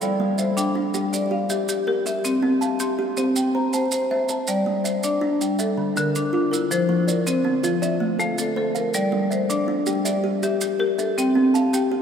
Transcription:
0.00 0.38 G3 medium
0.00 0.38 A4 medium
0.00 0.57 D5 medium
0.00 0.20 F5 medium
0.00 maracas medium
0.20 0.57 G3 medium
0.38 0.94 C5 medium
0.38 0.94 E5 medium
0.38 maracas medium
0.57 0.94 D4 medium
0.57 1.13 G5 medium
0.57 maracas medium
0.75 1.12 D4 medium
0.94 1.31 G3 medium
0.94 1.30 G4 medium
0.94 maracas medium
1.13 1.68 D5 medium
1.13 maracas medium
1.31 1.68 G4 medium
1.31 1.87 F5 medium
1.50 1.68 G4 medium
1.50 2.05 E5 medium
1.50 maracas medium
1.69 1.86 G4 medium
1.69 maracas medium
1.87 2.24 G4 medium
1.87 2.24 A#4 medium
2.06 2.61 G4 medium
2.06 2.43 E5 medium
2.06 maracas medium
2.25 2.61 C4 medium
2.25 maracas medium
2.42 2.80 C4 medium
2.61 3.17 F5 medium
2.61 3.17 A5 medium
2.61 maracas medium
2.80 3.17 G4 medium
2.80 3.36 C6 medium
2.80 maracas medium
2.99 3.36 G4 medium
3.17 3.54 C4 medium
3.17 3.54 C5 medium
3.17 maracas medium
3.36 3.92 G5 medium
3.36 maracas medium
3.55 3.92 C5 medium
3.55 4.10 A#5 medium
3.73 3.91 C5 medium
3.73 4.29 A5 medium
3.73 maracas medium
3.92 4.10 C5 medium
3.92 maracas medium
4.11 4.48 C5 medium
4.11 4.48 E5 medium
4.29 4.85 C5 medium
4.29 4.66 A5 medium
4.29 maracas medium
4.47 4.85 G3 medium
4.47 5.03 D5 medium
4.47 maracas medium
4.66 5.03 G3 medium
4.84 5.41 C5 medium
4.84 5.40 E5 medium
4.84 maracas medium
5.03 5.41 D4 medium
5.03 5.59 D5 medium
5.03 maracas medium
5.21 5.59 D4 medium
5.41 5.59 G3 medium
5.41 maracas medium
5.59 6.15 A4 medium
5.59 5.96 E5 medium
5.59 maracas medium
5.77 6.15 D3 medium
5.96 6.34 D3 medium
5.96 6.52 D4 medium
5.96 6.52 A#4 medium
5.96 maracas medium
6.15 6.33 D4 medium
6.15 maracas medium
6.33 6.71 D4 medium
6.33 6.70 F4 medium
6.51 6.90 E4 medium
6.51 7.08 A#4 medium
6.51 maracas medium
6.71 7.08 F3 medium
6.71 7.26 C5 medium
6.71 maracas medium
6.89 7.26 F3 medium
7.08 7.64 A#4 medium
7.08 7.63 D5 medium
7.08 maracas medium
7.27 7.64 C4 medium
7.27 7.82 C5 medium
7.27 maracas medium
7.45 7.82 C4 medium
7.63 7.82 F3 medium
7.63 8.19 F4 medium
7.63 maracas medium
7.82 8.19 D5 medium
7.82 8.38 E5 medium
7.82 maracas medium
8.00 8.38 A3 medium
8.19 8.57 A3 medium
8.19 8.75 A4 medium
8.19 8.75 F5 medium
8.19 maracas medium
8.38 8.56 A4 medium
8.38 maracas medium
8.56 8.94 A4 medium
8.56 8.94 C5 medium
8.75 9.13 A#4 medium
8.75 9.31 F5 medium
8.75 maracas medium
8.94 9.31 G3 medium
8.94 9.49 D5 medium
8.94 maracas medium
9.12 9.50 G3 medium
9.31 9.87 C5 medium
9.31 9.87 E5 medium
9.31 maracas medium
9.50 9.87 D4 medium
9.50 10.04 D5 medium
9.50 maracas medium
9.68 10.05 D4 medium
9.86 10.24 G3 medium
9.86 10.23 G4 medium
9.86 maracas medium
10.05 10.61 D5 medium
10.05 10.61 E5 medium
10.05 maracas medium
10.24 10.41 G4 medium
10.42 10.99 G4 medium
10.42 10.61 G4 medium
10.42 10.99 E5 medium
10.42 maracas medium
10.61 10.79 G4 medium
10.61 maracas medium
10.79 11.17 G4 medium
10.79 11.17 A#4 medium
10.98 11.36 A4 medium
10.98 11.54 E5 medium
10.98 maracas medium
11.18 11.55 C4 medium
11.18 11.72 G5 medium
11.18 maracas medium
11.35 11.73 C4 medium
11.54 12.01 F5 medium
11.54 12.01 A5 medium
11.54 maracas medium
11.73 12.01 G4 medium
11.73 12.01 G5 medium
11.73 maracas medium
11.92 12.01 G4 medium

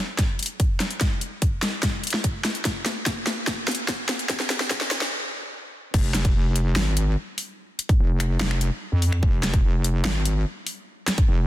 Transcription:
0.19 kick medium
0.19 snare soft
0.19 closed hi-hat medium
0.39 closed hi-hat soft
0.43 closed hi-hat medium
0.46 closed hi-hat medium
0.60 kick medium
0.60 closed hi-hat medium
0.80 snare medium
0.80 closed hi-hat medium
0.91 closed hi-hat soft
1.01 kick medium
1.01 snare medium
1.01 closed hi-hat medium
1.21 closed hi-hat medium
1.42 kick medium
1.42 closed hi-hat medium
1.62 snare medium
1.62 closed hi-hat medium
1.83 kick loud
1.83 snare medium
1.83 closed hi-hat medium
2.04 closed hi-hat medium
2.07 closed hi-hat medium
2.10 snare medium
2.10 closed hi-hat medium
2.24 kick loud
2.24 closed hi-hat medium
2.45 snare medium
2.45 closed hi-hat medium
2.55 closed hi-hat soft
2.65 kick medium
2.65 snare medium
2.65 closed hi-hat medium
2.86 snare medium
2.86 closed hi-hat medium
3.06 kick loud
3.06 snare medium
3.06 closed hi-hat medium
3.27 snare medium
3.27 closed hi-hat medium
3.47 kick medium
3.47 snare medium
3.47 closed hi-hat medium
3.68 snare medium
3.68 closed hi-hat medium
3.71 closed hi-hat medium
3.75 closed hi-hat medium
3.88 kick loud
3.88 snare medium
3.88 closed hi-hat medium
4.09 snare medium
4.09 closed hi-hat medium
4.19 closed hi-hat soft
4.29 kick medium
4.29 snare medium
4.29 closed hi-hat medium
4.40 snare medium
4.50 snare medium
4.50 closed hi-hat medium
4.60 snare medium
4.71 kick loud
4.71 snare loud
4.71 closed hi-hat medium
4.81 snare medium
4.91 snare loud
4.91 closed hi-hat medium
5.01 snare medium
5.94 6.33 F1 loud
5.94 kick loud
5.94 crash loud
6.14 snare medium
6.14 closed hi-hat medium
6.25 kick loud
6.25 closed hi-hat soft
6.35 6.74 F1 loud
6.56 closed hi-hat medium
6.76 7.16 G#1 medium
6.76 snare loud
6.97 closed hi-hat medium
7.38 open hi-hat loud
7.79 closed hi-hat medium
7.89 kick loud
7.89 closed hi-hat soft
7.99 8.39 F1 loud
8.20 finger snap medium
8.20 closed hi-hat medium
8.41 8.70 F1 loud
8.41 snare loud
8.51 finger snap medium
8.61 closed hi-hat medium
8.92 9.21 F2 loud
9.02 open hi-hat medium
9.12 finger snap medium
9.23 9.62 F1 loud
9.23 kick loud
9.43 snare medium
9.43 closed hi-hat medium
9.54 kick loud
9.54 closed hi-hat soft
9.64 10.03 F1 loud
9.84 closed hi-hat medium
10.05 10.44 G#1 loud
10.05 snare loud
10.25 closed hi-hat medium
10.67 open hi-hat medium
11.08 snare medium
11.08 closed hi-hat medium
11.18 kick loud
11.18 closed hi-hat soft
11.28 11.47 F1 loud

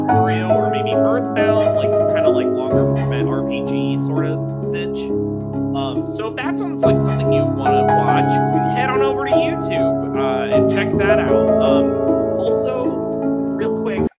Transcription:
0.00 0.13 G#2 medium
0.00 0.12 D#3 soft
0.00 0.13 C4 soft
0.00 0.13 D#4 soft
0.00 0.12 G#5 medium
0.09 1.34 A2 soft
0.09 0.50 F#5 medium
0.49 1.20 G#3 soft
0.49 0.92 E5 medium
0.92 1.34 C#4 soft
0.92 1.37 C#5 medium
1.37 2.68 G#2 soft
1.37 1.46 D#5 soft
1.47 1.56 E5 medium
1.56 1.65 D#5 medium
1.65 1.74 E5 medium
1.74 1.83 D#5 medium
1.83 2.55 G#3 soft
1.83 1.92 E5 soft
1.93 2.01 D#5 medium
2.00 2.09 E5 soft
2.09 2.18 D#5 soft
2.18 2.27 E5 soft
2.24 2.68 C4 soft
2.24 2.68 F#4 soft
2.24 2.71 D#5 medium
2.70 6.81 C#2 soft
2.70 5.51 C#5 medium
3.20 3.96 E4 soft
3.67 4.44 C#4 soft
4.16 4.91 E4 soft
4.63 5.35 G#3 soft
5.10 5.79 G#2 soft
5.53 6.24 C#4 soft
5.95 6.68 E4 soft
6.42 6.86 C#4 soft
6.83 10.49 C#2 medium
6.83 7.68 E5 medium
7.27 7.94 G#2 soft
7.66 8.35 G#3 soft
7.66 7.88 F#5 medium
7.88 8.10 G#5 medium
8.08 8.76 C#4 soft
8.08 9.32 F#5 medium
8.53 9.18 E4 soft
8.93 9.59 G#4 soft
9.32 9.99 E4 soft
9.32 10.52 E5 medium
9.76 10.38 C#4 soft
10.14 10.53 G#3 soft
10.52 13.99 A1 soft
10.52 11.11 D#5 medium
10.93 11.54 E2 soft
11.09 11.29 E5 medium
11.28 11.92 A3 soft
11.28 11.48 C#5 medium
11.47 11.68 D#5 medium
11.65 12.30 C#4 soft
11.65 13.60 C#5 medium
12.08 12.70 E4 soft
12.47 13.08 A4 soft
12.84 13.46 E4 soft
13.22 13.85 C#4 soft
13.61 14.01 A3 soft
13.97 14.07 D#2 medium

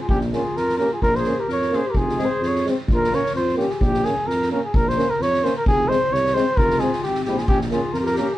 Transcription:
0.00 0.09 F4 medium
0.00 0.08 G#4 medium
0.09 0.35 A#1 loud
0.09 0.20 C#4 medium
0.09 0.19 G4 medium
0.09 kick medium
0.21 snare soft
0.33 0.42 A#3 medium
0.33 0.43 C#4 medium
0.33 0.58 F4 medium
0.33 0.58 G#4 medium
0.33 snare soft
0.56 0.81 F2 medium
0.56 0.80 F4 medium
0.56 0.77 A#4 medium
0.56 snare soft
0.69 snare soft
0.78 0.88 A#3 medium
0.78 0.87 C#4 medium
0.78 0.91 G4 medium
0.78 0.90 A#4 medium
0.78 snare soft
0.92 1.01 F4 medium
0.92 1.02 G#4 medium
1.02 1.28 A#1 loud
1.02 1.19 F4 medium
1.02 1.17 A#4 loud
1.02 kick medium
1.15 1.40 G#4 medium
1.15 1.42 C5 medium
1.15 snare soft
1.24 1.34 A#3 medium
1.24 1.35 C#4 medium
1.24 snare soft
1.39 1.48 G4 medium
1.39 1.49 A#4 medium
1.48 1.74 F2 medium
1.48 1.76 A#4 medium
1.48 1.77 C#5 medium
1.48 snare soft
1.62 snare soft
1.70 1.80 A#3 medium
1.70 1.82 C#4 medium
1.70 snare soft
1.75 1.88 G#4 medium
1.75 1.92 C5 medium
1.87 1.99 G4 medium
1.87 1.98 A#4 medium
1.95 2.20 F1 loud
1.95 2.21 F4 medium
1.95 2.27 G#4 loud
1.95 kick medium
2.09 snare soft
2.18 2.27 G#3 medium
2.18 2.29 C4 medium
2.18 2.43 G#4 medium
2.18 snare soft
2.25 2.49 C5 medium
2.41 2.66 F2 medium
2.41 2.65 G#4 medium
2.41 snare soft
2.47 2.67 C#5 medium
2.55 snare soft
2.64 2.73 G#3 medium
2.64 2.75 C4 medium
2.64 snare soft
2.87 3.12 A#1 medium
2.87 kick loud
2.91 3.16 F4 medium
2.91 3.16 A#4 loud
3.04 snare soft
3.10 3.19 A#3 medium
3.10 3.21 C#4 medium
3.10 snare soft
3.14 3.36 A#4 medium
3.14 3.35 C#5 medium
3.26 snare soft
3.34 3.59 F2 medium
3.34 3.62 F4 medium
3.34 3.56 C5 loud
3.34 snare soft
3.49 snare soft
3.55 3.65 A#3 medium
3.55 3.67 C#4 medium
3.55 3.73 G4 medium
3.55 snare soft
3.61 3.82 G4 medium
3.70 3.83 G#4 medium
3.70 snare soft
3.81 4.06 A#1 loud
3.81 4.06 G4 loud
3.81 kick medium
3.94 snare soft
4.03 4.12 A#3 medium
4.03 4.15 C#4 medium
4.03 4.29 G#4 medium
4.03 snare soft
4.27 4.52 F2 medium
4.27 4.50 A#4 loud
4.27 snare soft
4.42 snare soft
4.51 4.60 A#3 medium
4.51 4.60 C#4 medium
4.51 4.62 A#4 medium
4.64 4.77 G#4 medium
4.74 4.99 A#1 medium
4.74 4.90 A#4 loud
4.74 kick loud
4.88 5.12 C5 loud
4.88 snare soft
4.97 5.06 A#3 medium
4.97 5.05 C#4 medium
4.97 snare soft
5.10 5.24 A#4 medium
5.19 5.45 F2 medium
5.19 5.45 C#5 loud
5.19 snare soft
5.34 snare soft
5.42 5.52 A#3 medium
5.42 5.51 C#4 medium
5.42 5.55 C5 medium
5.42 snare soft
5.57 5.65 A#4 medium
5.65 5.90 F1 loud
5.65 5.90 G#4 loud
5.65 kick loud
5.88 5.97 G#3 medium
5.88 5.97 C4 medium
5.88 6.14 C5 loud
5.88 snare soft
6.11 6.37 C2 medium
6.11 6.36 C#5 loud
6.11 snare soft
6.26 snare soft
6.34 6.43 G#3 medium
6.34 6.45 C4 medium
6.34 6.58 C5 loud
6.34 snare soft
6.57 6.82 F1 loud
6.57 6.82 F4 medium
6.57 6.81 A#4 loud
6.57 kick loud
6.70 snare soft
6.78 6.88 G#3 medium
6.78 6.90 C4 medium
6.78 7.02 G#4 medium
6.78 snare soft
6.82 7.04 F4 medium
6.93 snare soft
7.03 7.24 G#1 medium
7.03 7.26 C4 medium
7.03 7.24 G4 medium
7.03 snare soft
7.15 snare soft
7.25 7.47 A#1 medium
7.25 7.36 G#3 soft
7.25 7.36 C4 soft
7.25 7.40 G4 medium
7.25 snare soft
7.29 7.42 E4 medium
7.38 7.50 F4 medium
7.38 7.48 G#4 medium
7.38 snare soft
7.48 7.74 A#1 loud
7.48 7.60 C#4 medium
7.48 7.59 G4 loud
7.48 kick loud
7.61 snare soft
7.71 7.80 A#3 medium
7.71 7.81 C#4 medium
7.71 7.99 F4 medium
7.71 7.94 G#4 medium
7.71 snare soft
7.93 8.19 F2 loud
7.93 7.98 A#4 loud
7.93 snare soft
7.99 8.01 F4 medium
7.99 8.08 G4 medium
7.99 8.05 A#4 medium
8.06 8.16 A#4 medium
8.06 snare soft
8.13 8.26 A#3 medium
8.13 8.20 G4 medium
8.13 8.30 A#4 medium
8.13 snare soft
8.18 8.27 C#4 medium
8.18 8.35 G4 medium
8.30 8.38 G#4 medium
8.30 8.32 A#4 medium
8.35 8.37 G4 medium

